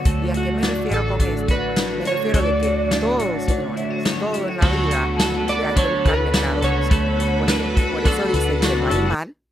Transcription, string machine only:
X:1
M:4/4
L:1/8
Q:1/4=105
K:D
V:1 name="String machine"
[D,A,DF]8- | [D,A,DF]8 | [DAfb]8- | [DAfb]8 |]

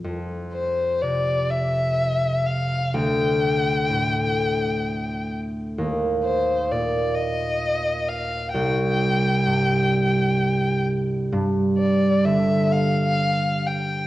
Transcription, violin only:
X:1
M:3/4
L:1/8
Q:1/4=64
K:F
V:1 name="Violin"
z c d e2 f | g4- g z | z c d _e2 f | g4- g z |
z d e f2 g |]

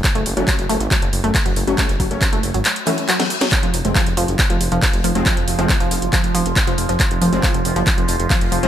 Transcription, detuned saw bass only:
X:1
M:4/4
L:1/16
Q:1/4=138
K:Gblyd
V:1 name="Detuned saw bass" clef=bass
z G,,, G,,, G,,, z G,,, G,,, A,,, z G,,, G,,, G,,, z G,,, G,,, G,,, | z G,,, G,,, G,,, z G,,, G,,, A,,, z8 | z F,,, F,,, F,,, z F,,, F,,, G,,, z F,,, F,,, F,,, z F,,, F,,, F,,, | z F,,, F,,, F,,, z F,,, F,,, G,,, z F,,, F,,, F,,, z F,,, F,,, F,,, |
z F,,, F,,, F,,, z F,,, F,,, G,,, z F,,, F,,, F,,, z F,,, F,,, F,,, |]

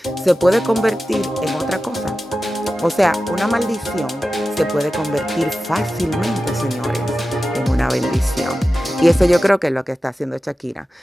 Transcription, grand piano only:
X:1
M:4/4
L:1/16
Q:"Swing 16ths" 1/4=126
K:Cm
V:1 name="Grand piano"
[C,EGcg] z2 [C,EGcb]3 [C,EGcf] z2 [C,EGcc']2 [C,EGcg]2 [C,EGcg] z2 | [A,EAcg] z2 [A,EAca]3 [A,EAcf] z2 [A,EAcb]2 [A,EAcg]2 [A,EAcg] z2 | [A,EAcf] z2 [A,EAcg]3 [A,EAce] z2 [A,EAca]2 [A,EAcf]2 [EAcf] z2 | [B,,DABf] z2 [B,,DABg]3 [B,,DABd] z2 [B,,DABa]2 [B,,DABd]2 [B,,DABd] [DABf]2 |
[C,EGcg] z2 [C,EGcb]3 [C,EGcf] z2 [C,EGcc']2 [C,EGcg]2 [C,EGcg] z2 |]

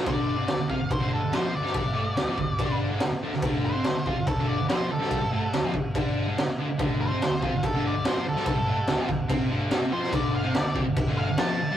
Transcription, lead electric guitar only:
X:1
M:4/4
L:1/8
Q:1/4=143
K:Clyd
V:1 name="Lead electric guitar"
d3 =f c A c d- | d4- d z3 | z c2 =F A d c A- | A3 z4 z |
z c2 =F A d c A- | A3 z4 c | d =f d z2 f a2 |]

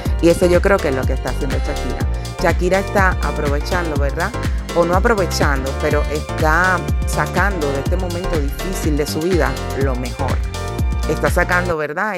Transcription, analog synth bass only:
X:1
M:4/4
L:1/16
Q:"Swing 16ths" 1/4=123
K:Gdor
V:1 name="Analog synth bass" clef=bass
G,,,2 z D,,,4 G,,,2 z G,,,2 z D,,,2 z | B,,,2 z F,,,4 B,,,2 z B,,,2 z B,,,2 z | C,,2 z G,,,4 C,,2 z C,,2 z D,,2 z | D,,2 z A,,,4 D,,2 z D,,2 z G,,,2 z |
G,,,2 z D,,,4 G,,,2 z G,, z2 F,,,2 z | B,,,2 z F,,,4 B,,,2 z B,,,2 z B,,,2 z |]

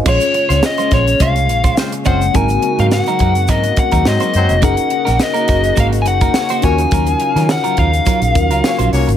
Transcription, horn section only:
X:1
M:4/4
L:1/16
Q:"Swing 16ths" 1/4=105
K:Bbm
V:1 name="Horn section"
z12 [A,CFc] z [A,CFc]2 | z12 [G,CEc] z [G,CEc]2 | z12 [B,DGd] z [B,DGd]2 | z12 [B,DGd] z [B,DGd]2 |]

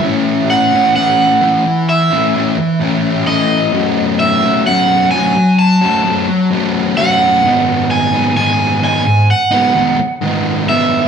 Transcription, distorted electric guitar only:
X:1
M:4/4
L:1/16
Q:1/4=65
K:Alyd
V:1 name="Distorted electric guitar"
[E,A,CE]3 [A,CE] [E,A,CE]2 [E,A,CE]3 [A,CE] [E,A,CE]2 [E,A,CE]2 [E,A,CE]2 | [F,A,CF]3 [A,CF] [F,A,CF]2 [F,A,CF]3 [A,CF] [F,A,CF]2 [F,A,CF]2 [F,A,CF]2 | [G,,D,G,B,D]3 [G,B,D] [G,,D,G,B,D]2 [D,G,B,D]3 [G,B,D] [D,G,B,D]2 [G,,D,G,B,D]2 [D,G,B,D]2 |]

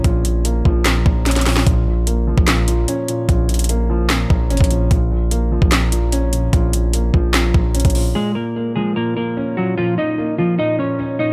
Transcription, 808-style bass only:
X:1
M:4/4
L:1/16
Q:1/4=148
K:Bbm
V:1 name="808-style bass" clef=bass
B,,,6 B,,,4 B,,,6 | B,,,6- B,,, B,,,4- B,,, z4 | B,,,8- B,,,2 B,,,2 A,,, B,,,3 | B,,,6- B,,, B,,,8- B,,, |
B,,,6 B,,,4 B,,,3 B,,,3 | z16 | z16 |]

